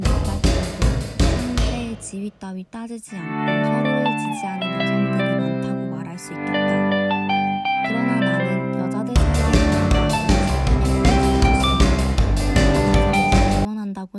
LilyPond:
<<
  \new Staff \with { instrumentName = "Clean electric guitar" } { \time 4/4 \key c \lydian \tempo 4 = 158 r1 | r1 | r4 d''4 d''8 a''8 g''4 | e''8 e''4 d''8 c''4. r8 |
r4 d''4 d''8 a''8 g''4 | g''8 e''4 d''8 c''4. r8 | r4 d''4 d''8 a''8 g''4 | r4 g''4 g''8 d'''8 c'''4 |
r4 d''4 d''8 g''4. | }
  \new Staff \with { instrumentName = "Clean electric guitar" } { \time 4/4 \key c \lydian <g c' e' b'>8 r4 <g c' e' b'>8 r8 <g c' e' b'>8 r4 | r1 | <d a d' fis' a'>2.~ <d a d' fis' a'>8 <c g c' e'>8~ | <c g c' e'>1 |
<g, d g b d'>1 | <c g c' e'>1 | <fis a d'>2.~ <fis a d'>8 <c' e'>8~ | <c' e'>1 |
<g b d'>1 | }
  \new Staff \with { instrumentName = "Clean electric guitar" } { \clef bass \time 4/4 \key c \lydian r4. <e g c'>8 r4 <g c'>8 <e g>8 | r1 | <d a d' fis' a'>2.~ <d a d' fis' a'>8 <c g c' e'>8~ | <c g c' e'>1 |
<g, d g b d'>1 | <c g c' e'>1 | <d fis a d'>2.~ <d fis a d'>8 <c g c' e'>8~ | <c g c' e'>1 |
<g, d g b d'>1 | }
  \new Staff \with { instrumentName = "Picked electric bass" } { \clef bass \time 4/4 \key c \lydian e,,4 e,,8 r8 b,,8 r8 e,,8 r8 | r1 | r1 | r1 |
r1 | r1 | d,4 d,8 fis,8 d8 r8 g,8 c,8~ | c,4 c,4 c,4 c,4 |
g,,4 g,,8 b,,8 g,8 r8 g,,4 | }
  \new DrumStaff \with { instrumentName = "Drums" } \drummode { \time 4/4 <hh bd>8 hh8 <hh bd sn>8 hh8 <hh bd>8 hh8 <hh bd sn>8 hh8 | <cymc bd>4 r4 r4 r4 | r4 r4 r4 r4 | r4 r4 r4 r4 |
r4 r4 r4 r4 | r4 r4 r4 r4 | bd8 hh8 <bd sn>8 hh8 bd8 hh8 <bd sn>8 hh8 | bd8 hh8 <bd sn>8 hh16 sn16 bd8 hh8 <bd sn>8 hh8 |
bd8 hh8 <bd sn>8 hh16 sn16 bd8 hh8 <bd sn>8 hh8 | }
>>